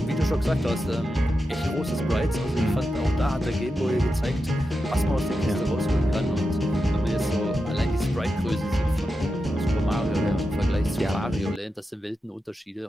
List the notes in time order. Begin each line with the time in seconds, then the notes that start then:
0.00 A#2 G3 G#3 D#4
0.10 D#3 G#3 C4 G#4, closed hi-hat, shekere
0.21 F2 D#3 G#3 G#4, muted clean electric guitar stroke, kick, closed hi-hat, shekere
0.33 muted clean electric guitar stroke, kick, closed hi-hat, shekere
0.45 C2 C3, muted clean electric guitar stroke, snare, closed hi-hat, shekere
0.57 F2, snare, closed hi-hat, shekere
0.68 D#3 F3 G#3 C4 G#4, closed hi-hat, shekere
0.81 F2, muted clean electric guitar stroke, closed hi-hat, shekere
0.92 D#3, muted clean electric guitar stroke, closed hi-hat, shekere
1.04 G#3 C4 G#4, shekere
1.15 D#2 D#3 A#3 C#4 G#4, kick, closed hi-hat, shekere
1.28 D#3, muted clean electric guitar stroke, kick, shekere
1.39 muted clean electric guitar stroke, closed hi-hat, shekere
1.50 A#3 C#4 G#4 F5, snare, shekere
1.62 D#3 G3, muted clean electric guitar stroke, closed hi-hat, shekere
1.76 F3, shekere
1.82 D#5
1.86 D#2 F3 G#3 C#4, muted clean electric guitar stroke, closed hi-hat, shekere
1.98 D#3 A#3 C#4 G#4 C5, shekere
2.10 A#1 D#3 A#3 C#4 G#4, kick, closed hi-hat, shekere
2.14 G#4
2.22 muted clean electric guitar stroke, kick, closed hi-hat, shekere
2.29 A#4
2.34 C3, muted clean electric guitar stroke, snare, closed hi-hat, shekere
2.44 D#2 G#4, snare, shekere
2.56 D#3 F3 A#3 C#4 G#4, closed hi-hat, shekere
2.61 F4
2.70 C#2, muted clean electric guitar stroke, shekere
2.76 D#4
2.81 D#3, muted clean electric guitar stroke, closed hi-hat, shekere
2.93 D#2 A#3 C#4 G#4, snare, shekere
3.05 D#3 F3 G#3 A#3 C#4 G#4, muted clean electric guitar stroke, kick, closed hi-hat, shekere
3.18 D#3, muted clean electric guitar stroke, kick, snare, shekere
3.28 A#1, muted clean electric guitar stroke, closed hi-hat, shekere
3.41 A#3 C#4, muted clean electric guitar stroke, snare, closed hi-hat, shekere
3.52 G3, muted clean electric guitar stroke, closed hi-hat, shekere
3.66 muted clean electric guitar stroke, shekere
3.76 G2 F3 G#3 C#4, muted clean electric guitar stroke, open hi-hat, shekere
3.88 D#3 A#3 C#4 G#4, closed hi-hat, shekere
4.00 D#2 D#3 A#3 C#4 G#4, kick, closed hi-hat, shekere
4.12 muted clean electric guitar stroke, kick, closed hi-hat, shekere
4.23 A#1 C3, muted clean electric guitar stroke, snare, closed hi-hat, shekere
4.36 D#2, closed hi-hat, shekere
4.46 C#3 D#3 A#3 C#4 G#4, closed hi-hat, shekere
4.60 D#2, muted clean electric guitar stroke, closed hi-hat, shekere
4.71 D#3 C5, muted clean electric guitar stroke, snare, shekere
4.84 A#3 G#4 D#5, snare, shekere
4.94 F2 D#3 G3 G#3 C4 D#4 G#4 C5, kick, closed hi-hat, shekere
5.07 D#3 C5, muted clean electric guitar stroke, kick, shekere
5.17 D#5, muted clean electric guitar stroke, snare, closed hi-hat, high conga, shekere
5.30 G#3 C4 G#4 C5, snare, shekere
5.41 F3 G3 C5, muted clean electric guitar stroke, closed hi-hat, high conga, low conga, shekere
5.54 F3 D#5, snare, shekere
5.65 F2 C5, muted clean electric guitar stroke, closed hi-hat, high conga, low conga, shekere
5.78 D#3 G#3 C4 G#4, shekere
5.88 C2 D#3 G#3 C4 F4, muted clean electric guitar stroke, kick, snare, closed hi-hat, high conga, low conga, shekere
6.01 muted clean electric guitar stroke, kick, closed hi-hat, shekere
6.13 C3, muted clean electric guitar stroke, snare, closed hi-hat, high conga, shekere
6.26 F2, shekere
6.36 D#3 F3 C4, muted clean electric guitar stroke, closed hi-hat, high conga, shekere
6.49 D#2, muted clean electric guitar stroke, shekere
6.61 D#3 C5, muted clean electric guitar stroke, closed hi-hat, low conga, shekere
6.73 F2 G#3 C4 G#4 D#5, snare, high conga, shekere
6.84 D#3 G3 G#3 C4 D#4 G#4 C5, kick, closed hi-hat, high conga, shekere
6.96 D#3 C5, muted clean electric guitar stroke, kick, shekere
7.07 C2 D#5, muted clean electric guitar stroke, closed hi-hat, high conga, shekere
7.19 G#3 C4 G#4 C5, snare, closed hi-hat, shekere
7.30 G3 C5, muted clean electric guitar stroke, closed hi-hat, high conga, shekere
7.44 F3 D#5, shekere
7.54 A#2 C5, muted clean electric guitar stroke, closed hi-hat, high conga, low conga, shekere
7.66 D#3 G#3 C4 G#4, closed hi-hat, shekere
7.77 F2 D#3 G#3 C4 F4 G#4, kick, snare, closed hi-hat, high conga, shekere
7.89 muted clean electric guitar stroke, kick, closed hi-hat, shekere
8.00 C2 C3, muted clean electric guitar stroke, snare, closed hi-hat, high conga, shekere
8.13 F2, closed hi-hat, shekere
8.24 D#3 G#3 C4 G#4, muted clean electric guitar stroke, closed hi-hat, high conga, shekere
8.37 F2, muted clean electric guitar stroke, closed hi-hat, high conga, shekere
8.47 D#3 B4, muted clean electric guitar stroke, closed hi-hat, low conga
8.51 C5, shekere
8.61 G#3 C4 G#4, high conga, shekere
8.72 D#2 D#3 C#4 G#4, muted clean electric guitar stroke, kick, closed hi-hat, high conga, shekere
8.85 D#3, muted clean electric guitar stroke, kick, shekere
8.96 A#4, muted clean electric guitar stroke, closed hi-hat, high conga, shekere
9.08 A#3 C#4 G#4, snare, shekere
9.13 C5
9.20 D#3 G3 A#4, muted clean electric guitar stroke, closed hi-hat, high conga, shekere
9.34 F3, shekere
9.44 D#2 F3 G#3 C#4 D#4, muted clean electric guitar stroke, closed hi-hat, low conga, shekere
9.57 D#3 C#4 G#4, shekere
9.67 A#1 D#3 A#3 C#4, muted clean electric guitar stroke, kick, closed hi-hat, high conga, low conga, shekere
9.79 muted clean electric guitar stroke, kick, closed hi-hat, shekere
9.91 C3, muted clean electric guitar stroke, snare, closed hi-hat, high conga, shekere
10.05 D#2, shekere
10.15 D#3 F3 A#3 C#4 G#4, closed hi-hat, high conga, shekere
10.27 C#2, muted clean electric guitar stroke, high conga, shekere
10.38 D#3 F3 G#3 C#4, muted clean electric guitar stroke, closed hi-hat, low conga, shekere
10.51 D#2 A#3 C#4 G#4, high conga, shekere
10.62 D#3 F3 G#3 A#3 C#4, muted clean electric guitar stroke, kick, closed hi-hat, shekere
10.74 D#3, muted clean electric guitar stroke, kick, shekere
10.85 A#1, muted clean electric guitar stroke, closed hi-hat, high conga, shekere
10.98 A#3 C#4 G#4, snare, closed hi-hat, shekere
11.08 G3, muted clean electric guitar stroke, closed hi-hat, high conga, shekere
11.21 F3, shekere
11.32 G2, muted clean electric guitar stroke, open hi-hat, high conga, low conga, shekere
11.45 G#3 A#3 C#4 G#4, closed hi-hat, shekere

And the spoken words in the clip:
Und wie du schon gesagt hast, ähm, echt große Sprites. Also ich Hm. fand, auch da hat der Gameboy gezeigt, was man aus der Kiste Ja. rausholen kann. Und wenn man jetzt so allein die Sprite-Größe sieht von Super Mario Land Ja. im Vergleich zu Ja. Wario Land, das sind Weltenunterschiede.